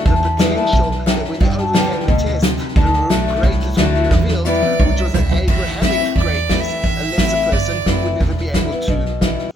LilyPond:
<<
  \new Staff \with { instrumentName = "Harp" } { \time 4/4 \key a \dorian \tempo 4 = 177 a''8 b''4 a''4. g''8 e''8 | g''8 a''8 g''4 b''4. b''8 | a''8 fis''8 e''8 d''4 r8 fis''8 e''8~ | e''2. r4 |
r1 | r1 | r1 | }
  \new Staff \with { instrumentName = "Fiddle" } { \time 4/4 \key a \dorian r1 | r1 | r1 | r4 d''4. e''4~ e''16 r16 |
e''4 e''4 d''4~ \tuplet 3/2 { d''8 e''4~ } | e''2 d''4. r8 | r1 | }
  \new Staff \with { instrumentName = "Steel-string acoustic guitar" } { \time 4/4 \key a \dorian << { r4 <e g b e'>4 r2 | r4 <d g b g'>4 r2 | r4 <d a d' fis'>4 r4 <d a d' fis'>4 | r4 <e g b e'>8 <b e'>8 r2 |
r4 <e a c' e'>8 <c' e'>8 r4 <e a c' e'>4 | r4 <e a c' e'>4 r4 <e a c' e'>4 | r4 <e g b e'>8 <b e'>8 r4 <e g b e'>4 | } \\ { e,2 e,4 fis,4 | g,2 b,4 c4 | d2 a,2 | e,2 fis,4 g,4 |
a,2 e,2 | a,2 e,2 | e,2 b,2 | } >> }
  \new Staff \with { instrumentName = "Fingered electric bass" } { \clef bass \time 4/4 \key a \dorian e,2 b,,2 | g,2 d,2 | d,4 b,,4 c,4 d,4 | e,2 c,4 b,,4 |
a,,2 e,2 | a,,4 a,,4 g,,4 fis,,4 | e,,2 b,,2 | }
  \new DrumStaff \with { instrumentName = "Drums" } \drummode { \time 4/4 <bd sn>16 sn16 sn8 <hhp sn>8 sn16 sn16 <bd sn>16 sn16 sn8 <hhp sn>8 sn16 sn16 | <bd sn>16 sn16 sn8 <hhp sn>8 sn16 sn16 <bd sn>8 sn8 <hhp sn>8 sn16 sn16 | <bd sn>16 sn16 sn8 <hhp sn>8 sn16 sn16 <bd sn>16 sn16 sn8 <hhp sn>8 sn16 sn16 | <bd sn>8 sn8 hhp8 tommh8 <bd toml>4 <hhp tomfh>8 tomfh8 |
<cymc bd sn>16 sn16 sn8 <hhp bd sn>8 sn8 <bd sn>8 sn8 <hhp bd sn>8 sn8 | <bd sn>8 sn8 <hhp bd sn>8 sn8 <bd sn>8 sn8 <hhp bd sn>8 sn8 | <bd sn>16 sn16 sn8 <hhp bd sn>8 sn8 <bd sn>8 sn8 <hhp bd sn>8 sn8 | }
>>